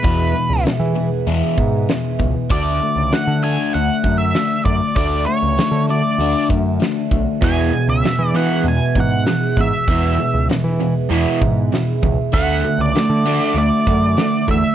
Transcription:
<<
  \new Staff \with { instrumentName = "Lead electric guitar" } { \time 4/4 \key e \mixolydian \tempo 4 = 98 b'4 r2. | d''4 fis''8 gis''8 fis''8. e''8. d''8 | d''8 cis''4 d''4 r4. | gis''8. e''8. fis''8 gis''8 fis''4 e''8~ |
e''4 r2. | fis''8. d''4~ d''16 d''4. e''8 | }
  \new Staff \with { instrumentName = "Twelve-string acoustic guitar" } { \time 4/4 \key e \mixolydian <e, b, e gis b gis'>8 <e gis b gis'>8 <e gis b gis'>8 <e gis b gis'>8 <e, b, e gis b gis'>4 <e gis b gis'>4 | <d a d' fis'>8 <a d' fis'>8 <d a d' fis'>8 <a d' fis'>8 <d a d' fis'>4 <d a d' fis'>4 | <d a d' fis'>4 <d a d' fis'>8 <a d' fis'>8 <d a d' fis'>4 <d a d' fis'>4 | <e, b, e gis b gis'>4 <e gis b gis'>8 <e gis b gis'>8 <e, b, e gis b gis'>4 <e gis b gis'>4 |
<e, b, e gis b gis'>4 <e gis b gis'>8 <e gis b gis'>8 <e, b, e gis b gis'>4 <e gis b gis'>4 | <d a d' fis'>4 <d a d' fis'>8 <a d' fis'>8 <d a d' fis'>4 <d a d' fis'>4 | }
  \new Staff \with { instrumentName = "Overdriven electric guitar" } { \clef bass \time 4/4 \key e \mixolydian <e, b, e>8 <e, b,>8 <e, b,>8 <e, b,>8 <e, b, e>8 <e, b,>8 <e, b,>8 <e, b,>8 | <d a d'>8 <d a>8 <d a>8 <d a d'>8 <d a>8 <d a>8 <d a>8 <d a>8 | <d a d'>8 <d a>8 <d a>8 <d a>8 <d a d'>8 <d a>8 <d a>8 <d a>8 | <e, b, e>8 <e, b,>8 <e, b,>8 <e, b, e>8 <e, b,>8 <e, b,>8 <e, b,>8 <e, b,>8 |
<e, b, e>8 <e, b,>8 <e, b,>8 <e, b,>8 <e, b, e>8 <e, b,>8 <e, b,>8 <e, b,>8 | <d a d'>8 <d a>8 <d a>8 <d a d'>8 <d a>8 <d a>8 <d a>8 <d a>8 | }
  \new Staff \with { instrumentName = "Overdriven electric guitar" } { \clef bass \time 4/4 \key e \mixolydian r1 | r1 | r1 | <e, b, e>8 <e, b,>8 <e, b,>8 <e, b, e>8 <e, b,>8 <e, b,>8 <e, b,>8 <e, b,>8 |
<e, b, e>8 <e, b,>8 <e, b,>8 <e, b,>8 <e, b, e>8 <e, b,>8 <e, b,>8 <e, b,>8 | <d a d'>8 <d a>8 <d a>8 <d a d'>8 <d a>8 <d a>8 <d a>8 <d a>8 | }
  \new Staff \with { instrumentName = "Picked electric bass" } { \clef bass \time 4/4 \key e \mixolydian e,8 r16 cis,16 r16 e8 r16 e,16 r16 gis,8 r8 cis,16 r16 | d,8 r16 cis,16 r16 d8 r16 d,16 r16 fis,8 r8 fis,16 r16 | d,8 r16 cis,16 r16 d8 r16 d,16 r16 fis,8 r8 b,,16 r16 | e,8 r16 cis,16 r16 e8 r16 e,16 r16 gis,8 r8 gis,16 r16 |
e,8 r16 cis,16 r16 e8 r16 e,16 r16 gis,8 r8 cis,16 r16 | d,8 r16 cis,16 r16 d8 r16 d,16 r16 fis,8 r8 e,16 r16 | }
  \new DrumStaff \with { instrumentName = "Drums" } \drummode { \time 4/4 <hh bd>8 hh8 <hh sn>8 hh8 hh8 <hh bd>8 <hh sn>8 <hh bd>8 | <hh bd>8 hh8 <hh sn>8 hh8 hh8 <hh bd>8 <hh sn>8 <hh bd>8 | <hh bd>8 hh8 <hh sn>8 hh8 hh8 <hh bd>8 <hh sn>8 <hh bd>8 | <hh bd>8 hh8 <hh sn>8 hh8 hh8 <hh bd>8 <hh sn>8 <hh bd>8 |
<hh bd>8 hh8 <hh sn>8 hh8 hh8 <hh bd>8 <hh sn>8 <hh bd>8 | <hh bd>8 hh8 <hh sn>8 hh8 hh8 <hh bd>8 <hh sn>8 <hh bd>8 | }
>>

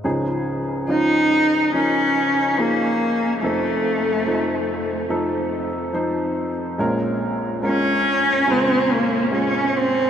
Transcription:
<<
  \new Staff \with { instrumentName = "Grand piano" } { \time 4/4 \key des \major \tempo 4 = 71 <f des' ees' aes'>8 r8 <f des' ees' f'>8 r8 <f des' ees' bes'>8 r8 <f des' ees' aes'>8 r8 | <f c' ees' a'>8 r8 <f c' ees' c''>8 r8 <f c' ees' a'>8 r8 <f c' ees' c''>8 r8 | <aes des' f' bes'>8 r8 <aes des' f' bes'>8 r8 <des aes f' bes'>8 r8 <aes des' f' aes'>8 r8 | }
  \new Staff \with { instrumentName = "Grand piano" } { \clef bass \time 4/4 \key des \major <des, des>1 | <f,, f,>1 | <bes,, bes,>1 | }
  \new Staff \with { instrumentName = "Cello" } { \time 4/4 \key des \major r4 ees'4 des'4 bes4 | a2 r2 | r4 des'4 c'8 bes8 des'8 c'8 | }
>>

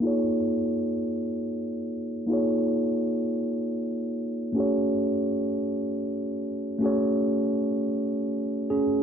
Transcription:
\new Staff \with { instrumentName = "Tine electric piano" } { \time 6/8 \key des \major \tempo 4. = 53 << { r2. | r2. | r2. | r2 r8 <des' aes'>8 | } \\ { <bes ees' f' aes' des''>2. | <bes ees' f' aes' des''>2. | <a des' ges' aes' des''>2. | <a des' ges' aes' des''>2. | } >> }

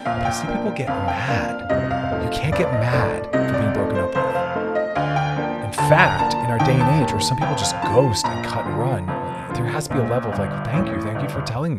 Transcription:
<<
  \new Staff \with { instrumentName = "Upright piano" } { \time 2/4 \key bes \major \tempo 4 = 73 f''16 g''8. f''16 g''16 f''8 | ees''16 f''8. d''16 ees''16 d''8 | ees''16 d''8 c''16 c''16 f''8 ees''16 | f''16 g''8. a''16 bes''16 a''8 |
g''16 a''8. g''16 f''16 a''8 | bes''2~ | bes''4. r8 | }
  \new Staff \with { instrumentName = "Upright piano" } { \clef bass \time 2/4 \key bes \major <bes,, bes,>8 <f bes d'>8 <f,, f,>8 <f bes d'>8 | <c, c>8 <f a ees'>8 <f,, f,>8 <f a ees'>8 | <c, c>8 <f a ees'>8 <f,, f,>8 <f a ees'>8 | <d, d>8 <f bes d'>8 <d, d>8 <f bes d'>8 |
<ees, ees>8 <ees bes g'>8 <f,, f,>8 <ees f f'>8 | <bes,, bes,>8 <d f f'>8 <f,, f,>8 <d f f'>8 | <bes,, bes,>8 <g,, g,>8 <a,, a,>8 <g,, g,>8 | }
>>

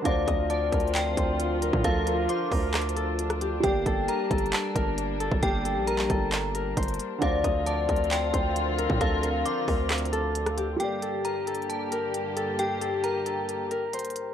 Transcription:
<<
  \new Staff \with { instrumentName = "Synth bell" } { \time 4/4 \key g \minor \tempo 4 = 134 f''4 a''4 g''4 r4 | f''4 d'''2. | g''4 bes''4 a''4 r4 | g''4 bes''2 r4 |
f''4 a''4 g''4 r4 | f''4 d'''2. | g''4 bes''4 a''4 r4 | g''4 bes''2 r4 | }
  \new Staff \with { instrumentName = "Harp" } { \time 4/4 \key g \minor d''8 ees''8 d''8 bes'4 c''4 bes'8 | a'8 bes'8 c''8 bes'8 r8 a'4 g'8 | g'8 a'8 bes'8 a'4 bes'4 a'8 | g'8 a'8 bes'8 a'8 r8 bes'8 c''4 |
d''8 ees''8 d''8 bes'4 c''4 bes'8 | a'8 bes'8 c''8 bes'8 r8 a'4 g'8 | g'8 a'8 bes'8 a'4 bes'4 a'8 | g'8 a'8 bes'8 a'8 r8 bes'8 c''4 | }
  \new Staff \with { instrumentName = "Felt piano" } { \time 4/4 \key g \minor <d d' f' c''>1~ | <d d' f' c''>1 | <g bes g' d''>1~ | <g bes g' d''>1 |
<d d' f' c''>1~ | <d d' f' c''>1 | <g bes g' d''>1~ | <g bes g' d''>1 | }
  \new Staff \with { instrumentName = "String section" } { \time 4/4 \key g \minor << { <d f f'>1~ | <d f f'>1 | g1~ | g1 |
<d f f'>1~ | <d f f'>1 | <g, d g'>1~ | <g, d g'>1 | } \\ { c'1 | d'1 | bes1~ | bes1 |
c'1~ | c'1 | bes1~ | bes1 | } >> }
  \new Staff \with { instrumentName = "808-style bass" } { \clef bass \time 4/4 \key g \minor d,8 d,4 d,4 d,4~ d,16 a,16 | d,4 r8 d,2~ d,8 | g,,8 g,,8 r8 g,,8 r8 g,,4~ g,,16 g,,16 | g,,8. bes,,8. g,,4. g,,8 r8 |
d,8 d,4 d,4 d,4~ d,16 a,16 | d,4 r8 d,2~ d,8 | r1 | r1 | }
  \new DrumStaff \with { instrumentName = "Drums" } \drummode { \time 4/4 <hh bd>8 <hh bd>8 \tuplet 3/2 { hh16 r16 r16 <hh bd>16 hh16 hh16 } <hc hh>8 <hh bd>8 hh8 hh16 bd16 | <hh bd>8 hh8 hh8 <hho bd>8 \tuplet 3/2 { <hc hh ss>16 hh16 hh16 hh16 r16 r16 } hh16 <hh ss>16 hh8 | <hh bd>8 <hh bd>8 \tuplet 3/2 { hh16 r16 r16 <hh bd>16 hh16 hh16 } <hc hh>8 <hh bd>8 hh8 hh16 bd16 | <hh bd>8 hh8 hh16 hc16 <hh bd>8 <hc hh>8 hh8 <hh bd>32 hh32 hh32 hh32 hh8 |
<hh bd>8 <hh bd>8 \tuplet 3/2 { hh16 r16 r16 <hh bd>16 hh16 hh16 } <hc hh>8 <hh bd>8 hh8 hh16 bd16 | <hh bd>8 hh8 hh8 <hho bd>8 \tuplet 3/2 { <hc hh ss>16 hh16 hh16 hh16 r16 r16 } hh16 <hh ss>16 hh8 | hh8 hh8 \tuplet 3/2 { hh16 r16 r16 hh16 hh16 hh16 } hh8 hh8 hh8 hh8 | hh8 hh8 hh8 hh8 hh8 hh8 hh32 hh32 hh32 hh32 hh8 | }
>>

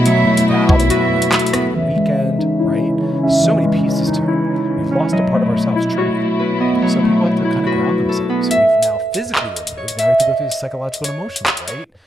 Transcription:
<<
  \new Staff \with { instrumentName = "Flute" } { \time 4/4 \key b \mixolydian \tempo 4 = 142 e''4 dis''8 e''2~ e''8 | r1 | r1 | r1 |
r1 | r1 | r1 | }
  \new Staff \with { instrumentName = "Harp" } { \time 4/4 \key b \mixolydian cis''2 b'4 a'8 b'8 | e''2 dis''4 cis''8 e''8 | dis''2 cis''4. cis''8 | dis''2 cis''4 b'8 dis''8 |
cis''2 b'4 a'8 b'8 | e''2 dis''4 cis''8 e''8 | dis''2 cis''4. cis''8 | }
  \new Staff \with { instrumentName = "Synth keys" } { \time 4/4 \key b \mixolydian <fis b fis'>8 a4 e'8 fis'4. b8 | e8 gis4 dis'8 e'4. cis'8 | e8 gis4 dis'8 e'4. cis'8 | fis8 a4 e'8 fis'4. b8 |
fis8 a4 e'8 fis'4. b8 | r1 | r1 | }
  \new Staff \with { instrumentName = "String section" } { \time 4/4 \key b \mixolydian <b, a e'>1 | <cis e cis'>1~ | <cis e cis'>1 | <b, a e'>1~ |
<b, a e'>1 | r1 | r1 | }
  \new Staff \with { instrumentName = "808-style bass" } { \clef bass \time 4/4 \key b \mixolydian b,8 r4 b,,8 r2 | r1 | r1 | r1 |
r1 | r1 | r1 | }
  \new DrumStaff \with { instrumentName = "Drums" } \drummode { \time 4/4 hh8. hh16 r8 bd16 hh16 hh8. hh16 \tuplet 3/2 { <hc hh>16 hh16 hh16 <hh ss>16 r16 r16 } | r4 r4 r4 r4 | r4 r4 r4 r4 | r4 r4 r4 r4 |
r4 r4 r4 r4 | hh8. hh16 r8 hh8 hc8 hh16 hh16 r16 hh16 hh8 | hh8. hh16 r8. hh16 hh8. hh16 <hc hh>16 hh16 hh8 | }
>>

